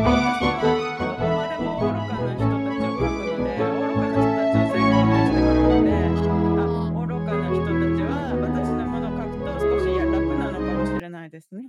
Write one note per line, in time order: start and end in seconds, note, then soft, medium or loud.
0.04 0.12 D2 medium
0.04 0.22 B3 medium
0.04 0.22 B4 medium
0.04 0.59 F#5 medium
0.04 0.41 D6 loud
0.41 0.50 D2 medium
0.41 0.50 D3 medium
0.41 0.48 F#3 medium
0.41 0.48 B3 medium
0.41 0.50 D4 medium
0.41 0.50 C#6 loud
0.60 0.69 D#2 medium
0.60 0.80 B3 medium
0.60 0.80 A4 medium
0.60 1.18 F#5 medium
0.60 0.80 B5 medium
0.80 0.88 D#6 medium
0.99 1.08 D#2 soft
0.99 1.08 F#3 medium
0.99 1.06 A3 medium
0.99 1.06 B3 medium
0.99 1.08 D#4 soft
0.99 1.07 C#6 medium
1.19 1.28 E1 medium
1.19 1.28 E2 medium
1.19 1.38 B3 medium
1.19 1.38 A4 medium
1.19 2.09 E5 medium
1.19 1.78 B5 medium
1.58 1.68 E1 soft
1.58 1.67 E2 soft
1.58 1.68 E3 soft
1.58 1.66 A3 soft
1.58 1.66 B3 medium
1.58 1.68 B3 soft
1.79 1.88 E1 medium
1.79 2.07 G#2 medium
1.79 1.98 B3 medium
1.79 1.98 G#4 medium
1.79 1.87 C#6 medium
1.98 2.18 B5 medium
2.11 2.14 A2 soft
2.18 2.27 E1 soft
2.18 2.39 B2 medium
2.18 2.28 E3 soft
2.18 2.26 G#3 soft
2.18 2.26 B3 soft
2.18 2.28 B3 soft
2.18 2.39 G#5 medium
2.38 2.47 A1 medium
2.38 2.47 A2 medium
2.38 2.94 A3 medium
2.38 2.94 C#4 medium
2.38 2.58 C#4 medium
2.38 2.58 A4 soft
2.38 2.95 C#5 medium
2.38 2.47 A5 medium
2.69 2.79 B5 medium
2.78 2.87 A1 soft
2.78 2.86 A2 soft
2.78 2.87 E3 soft
2.78 2.87 C#4 soft
2.78 2.98 C#6 medium
2.98 3.07 B1 medium
2.98 3.06 B2 medium
2.98 3.56 G#3 medium
2.98 3.11 E4 medium
2.98 3.17 E4 medium
2.98 3.17 G#4 medium
2.98 3.57 B4 medium
2.98 3.28 D6 medium
3.26 3.55 D4 medium
3.26 3.38 B5 medium
3.37 3.46 B1 soft
3.37 3.45 B2 soft
3.37 3.46 B3 soft
3.37 3.46 D4 medium
3.37 3.56 G#5 medium
3.56 3.65 A1 medium
3.56 3.64 A2 medium
3.56 4.72 A3 medium
3.56 4.71 C#4 medium
3.56 3.75 C#4 medium
3.56 3.75 A4 medium
3.56 4.15 C#5 medium
3.56 4.73 A5 medium
3.95 4.04 A1 soft
3.95 4.03 A2 medium
3.95 4.04 E3 medium
3.95 4.04 C#4 medium
4.13 4.23 A1 medium
4.13 4.22 A2 medium
4.13 4.33 C#4 medium
4.13 4.33 A4 medium
4.13 4.71 E5 medium
4.53 4.61 A1 medium
4.53 4.60 A2 medium
4.53 4.61 E3 medium
4.53 4.61 C#4 medium
4.71 5.27 A1 medium
4.71 5.27 A2 medium
4.71 5.30 F#3 medium
4.71 5.30 C#4 medium
4.71 5.27 C#4 medium
4.71 4.81 F#4 medium
4.71 5.30 C#5 medium
4.71 4.91 C#6 loud
4.92 5.00 B5 medium
5.02 5.30 E4 medium
5.11 5.30 A5 loud
5.30 5.91 B1 medium
5.30 5.90 B2 medium
5.30 5.91 A3 medium
5.30 5.89 D#4 medium
5.30 5.90 D#4 medium
5.30 5.90 B4 medium
5.30 5.70 G#5 loud
5.70 5.78 F#5 medium
5.90 6.89 E1 medium
5.90 6.89 E2 medium
5.90 6.47 E2 medium
5.90 6.91 G#3 medium
5.90 6.91 E4 medium
5.90 6.92 E4 medium
5.90 6.81 G#4 medium
5.90 6.49 E5 medium
7.11 8.24 E1 soft
7.11 8.24 E2 soft
7.11 7.30 G#3 soft
7.11 7.30 G#4 soft
7.11 8.23 C#5 medium
7.11 7.29 G#5 soft
7.30 7.50 B3 soft
7.30 7.40 G#4 medium
7.30 7.50 B4 soft
7.30 7.50 E5 soft
7.50 7.70 G#3 soft
7.50 7.59 F#4 medium
7.50 7.70 G#4 soft
7.50 7.70 G#5 soft
7.68 7.89 B3 soft
7.68 8.02 E4 medium
7.68 7.89 B4 soft
7.68 7.89 E5 soft
7.88 8.07 G#3 soft
7.88 8.07 G#4 soft
7.88 8.06 G#5 soft
8.00 8.08 D#4 soft
8.08 8.28 B3 soft
8.08 8.17 C#4 medium
8.08 8.28 B4 soft
8.08 8.27 E5 soft
8.27 8.85 D#2 soft
8.27 9.21 B3 medium
8.27 8.46 D#4 soft
8.27 8.46 F#4 soft
8.27 8.47 B4 soft
8.27 8.46 D#5 soft
8.47 8.67 B3 soft
8.47 8.66 D#4 soft
8.47 8.66 G#4 soft
8.47 8.66 F#5 soft
8.65 8.86 D#4 soft
8.65 8.86 F#4 soft
8.65 8.85 A4 soft
8.65 8.85 D#5 soft
8.84 9.43 E1 medium
8.84 9.42 E2 soft
8.84 9.03 B3 soft
8.84 9.03 G#4 soft
8.84 9.40 B4 soft
8.84 9.03 G#5 soft
9.03 9.24 G#3 soft
9.03 9.24 B4 soft
9.03 9.23 E5 soft
9.23 9.42 B3 soft
9.23 9.41 G#4 soft
9.23 9.42 G#5 soft
9.41 10.57 C#2 soft
9.41 9.60 E3 soft
9.41 9.60 G#4 soft
9.41 10.56 C#5 medium
9.41 9.60 C#5 soft
9.60 9.80 G#3 soft
9.60 9.80 E4 soft
9.60 9.81 G#4 medium
9.60 9.80 E5 soft
9.79 9.99 E3 soft
9.79 10.01 F#4 medium
9.79 9.99 G#4 soft
9.79 9.99 C#5 soft
9.99 10.19 G#3 soft
9.99 10.28 E4 medium
9.99 10.19 E4 soft
9.99 10.18 E5 soft
10.17 10.36 E3 soft
10.17 10.36 G#4 soft
10.17 10.36 C#5 soft
10.29 10.36 D#4 medium
10.37 10.57 G#3 soft
10.37 10.46 C#4 medium
10.37 10.57 E4 soft
10.37 10.57 E5 soft
10.56 11.00 C2 medium
10.56 11.00 C2 soft
10.56 10.75 C4 medium
10.56 11.00 D#4 medium
10.56 10.75 G#4 soft
10.56 10.74 C5 soft
10.56 10.76 D#5 medium
10.75 10.96 G#3 medium
10.75 10.95 C5 medium
10.75 10.95 D#5 soft
10.94 11.00 C4 medium
10.94 11.00 G#4 medium
10.94 11.00 C5 soft